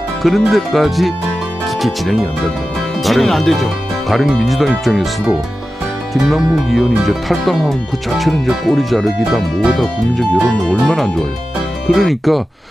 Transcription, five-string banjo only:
0.00 0.27 C4 medium
0.00 0.42 E4 medium
0.08 0.61 G3 medium
0.27 1.67 C4 medium
0.46 0.84 E4 medium
0.65 0.84 E3 medium
0.84 1.21 A3 medium
1.03 1.57 F4 medium
1.22 1.59 A3 medium
1.42 1.78 G4 medium
1.60 1.99 A3 medium
1.79 1.99 G4 medium
1.99 3.39 E3 medium
2.18 2.75 G3 medium
2.37 3.71 G4 medium
2.56 2.94 E4 medium
2.75 3.13 G3 medium
2.94 3.31 E4 medium
3.13 3.51 G3 medium
3.33 3.86 E4 medium
3.52 3.90 G3 medium
3.71 4.09 G4 medium
3.91 4.28 G3 medium
4.10 4.86 G4 medium
4.28 4.66 G3 medium
4.67 5.05 G3 medium
4.86 5.24 G4 medium
5.05 5.62 G3 medium
5.24 5.81 G4 medium
5.44 5.97 B3 medium
5.62 6.77 G3 medium
5.82 6.38 G4 medium
6.01 6.54 B3 medium
6.19 6.58 D4 medium
6.38 6.96 G4 medium
6.58 7.12 E3 medium
6.77 7.31 G3 medium
6.96 7.50 G4 medium
7.15 7.52 E4 medium
7.34 7.73 G3 medium
7.53 7.73 E4 medium
8.11 8.20 G3 medium
8.11 8.20 C4 medium
8.11 8.20 E4 medium
8.50 8.58 G3 medium
8.50 8.58 C4 medium
8.50 8.58 E4 medium
9.26 9.35 G3 medium
9.26 9.35 C4 medium
9.26 9.35 E4 medium
9.65 9.73 G3 medium
9.65 9.73 C4 medium
9.65 9.73 E4 medium
10.41 10.49 A3 medium
10.41 10.49 C4 medium
10.41 10.49 F4 medium
10.79 10.87 A3 medium
10.79 10.88 C4 medium
10.79 10.88 F4 medium
11.55 11.64 G3 medium
11.55 11.64 C4 medium
11.55 11.64 E4 medium
11.94 12.02 G3 medium
11.94 12.02 C4 medium
11.94 12.02 E4 medium

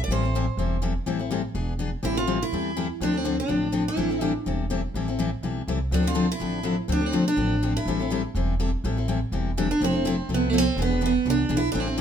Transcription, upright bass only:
0.08 0.47 A1 medium
0.57 0.96 E1 medium
1.06 1.45 A1 medium
1.54 1.93 E1 medium
2.03 2.42 A1 medium
2.52 2.91 E2 medium
3.00 3.39 D2 medium
3.50 3.88 A1 medium
3.96 4.36 A1 medium
4.46 4.85 E1 medium
4.94 5.33 A1 medium
5.43 5.64 B1 medium
5.67 5.88 C2 medium
5.91 6.30 D2 medium
6.40 6.79 A1 medium
6.88 7.27 D2 medium
7.37 7.76 A1 medium
7.86 8.25 A1 medium
8.35 8.74 E1 medium
8.84 9.23 A1 medium
9.32 9.71 E1 medium
9.81 10.20 F1 medium
10.29 10.68 C2 medium
10.76 11.16 E1 medium
11.25 11.46 C2 medium
11.50 11.71 B1 medium
11.74 12.01 A1 medium

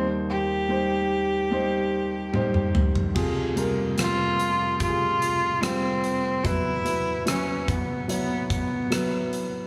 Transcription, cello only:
0.30 2.72 G4 medium
4.00 4.77 F4 medium
4.81 5.65 F4 medium
5.63 6.47 C4 medium
6.45 7.27 E4 medium
7.27 7.70 C#4 medium
7.69 8.10 B3 medium
8.10 8.48 B3 medium
8.51 9.29 B3 medium

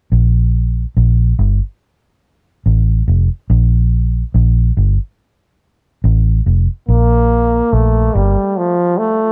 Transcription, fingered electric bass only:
0.12 0.84 A#1 medium
0.97 1.32 A#1 medium
1.39 1.59 G1 medium
2.66 3.01 A1 medium
3.08 3.28 F1 medium
3.50 4.22 A#1 loud
4.34 4.70 A#1 medium
4.77 4.97 G1 medium
6.04 6.40 A1 loud
6.46 6.66 F1 medium
6.88 7.61 A#1 medium
7.73 8.09 A#1 medium
8.15 8.35 G1 medium

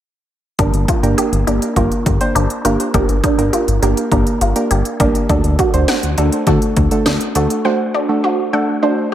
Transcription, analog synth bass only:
0.59 0.71 G1 loud
0.74 0.86 G1 medium
1.03 1.15 G1 medium
1.32 1.45 G1 loud
1.47 1.59 G1 medium
1.76 1.89 G1 loud
2.06 2.18 G1 medium
2.35 2.47 G1 medium
2.65 2.77 G1 medium
2.94 3.06 G1 loud
3.09 3.21 G1 medium
3.38 3.50 G1 medium
3.68 3.80 G1 medium
3.82 3.94 G1 medium
4.12 4.24 G1 loud
4.41 4.53 G1 loud
4.71 4.83 G1 loud
5.00 5.12 G1 medium
5.29 5.42 D2 loud
5.44 5.56 D2 medium
5.74 5.86 D2 medium
6.03 6.15 D2 medium
6.18 6.30 D2 medium
6.47 6.59 D2 loud
6.77 6.89 D2 medium
7.06 7.18 D2 medium
7.35 7.47 D2 loud

